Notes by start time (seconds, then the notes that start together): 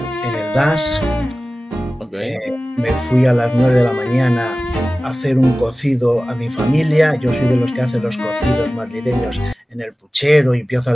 Already playing: F4
0.34 D#4
0.85 G1
0.91 G#1
0.97 A1 F3
1.02 A#1 G#3 A#3 D4 F4 G#4
1.28 A#3
1.71 F1 F3 G#3 A#3 D4 F4 G#4
2.42 C4
2.77 D4
2.87 D#2 D#3 G3 D4 D#4 G4
3.17 D#4
3.24 D4
3.57 A#1 D#3 G3 D4 D#4 G4
3.70 G4
4.05 F4
4.58 D2
4.63 D#2
4.69 E2
4.73 F2 C3 D#3 A3 C4 D#4 F4 A4
4.99 C4
5.42 C2 C3 D#3 A3 C4 D#4 F4 A4
6.12 A#3
6.47 C4
6.58 A#1 F3 G#3 A#3 D4 F4 G#4
6.92 D4
7.00 C4
7.10 A#3
7.18 C4
7.27 F1 F3 G#3 A#3 D4 F4 G#4
7.50 C4
7.72 A#3
7.96 G#3
8.19 D#4
8.42 D#2 D#3 G3 D4 D#4 G4
8.66 A#3
8.90 A#3
9.11 A#1 G3 B3 C4 D4 D#4 F4 G4
9.34 G1 B3 F4 G4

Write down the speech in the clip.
en el DAS. Eh, me fui a las 9 de la mañana hacer un cocido a mi familia. Yo soy de los que hacen los cocidos madrileños en el puchero y empiezo a